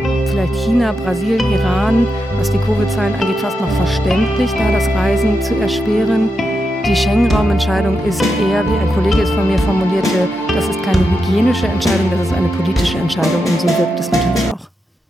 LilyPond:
<<
  \new Staff \with { instrumentName = "Clean electric guitar" } { \time 4/4 \key c \major \tempo 4 = 66 c''4 r8 b'2 a'8~ | a'8 g'8 e'2 e'8 f'8~ | f'4 b'4 a'4. g'8~ | g'2. r4 | }
  \new Staff \with { instrumentName = "String section" } { \time 4/4 \key c \major << { <g g' e''>1~ | <g g' e''>1 | <a f' a'>1~ | <a f' a'>1 | } \\ { c1~ | c1 | <d f>1 | <g c'>1 | } >> }
  \new Staff \with { instrumentName = "Upright piano" } { \clef bass \time 4/4 \key c \major c8 g8 c8 g8 c8 g8 c8 g8 | g,8 g8 c8 g8 c8 g8 c8 g8 | d8 a8 d'8 a8 d'8 a8 d'8 a8 | f8 c'8 f8 c'8 f8 <c' d''>8 <f e''>8 <c' f''>8 | }
  \new Staff \with { instrumentName = "Fingered electric bass" } { \clef bass \time 4/4 \key c \major c,4. c,4 g,,4 r8 | c,4 c,2~ c,8 c,8 | d,4. d,4 a,,4 r8 | f,4 f,2~ f,8 b,,8 | }
  \new DrumStaff \with { instrumentName = "Drums" } \drummode { \time 4/4 r4 r4 r4 r4 | r4 r4 r4 r4 | <bd tomfh>8. tomfh16 sn8 tomfh8 <bd tomfh>8 bd8 sn8 tomfh8 | <bd tomfh>8. tomfh16 sn8 tomfh8 <bd sn>8 sn16 sn16 sn8 sn16 sn16 | }
>>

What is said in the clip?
vielleicht China, Brasilien, Iran, was die Covid-Zahlen angeht, fast noch verständlich, da das Reisen zu erschweren. Die Schengen-Raumentscheidung ist eher, wie ein Kollege es von mir formulierte, das ist keine hygienische Entscheidung, das ist eine politische Entscheidung und so wirkt es natürlich auch.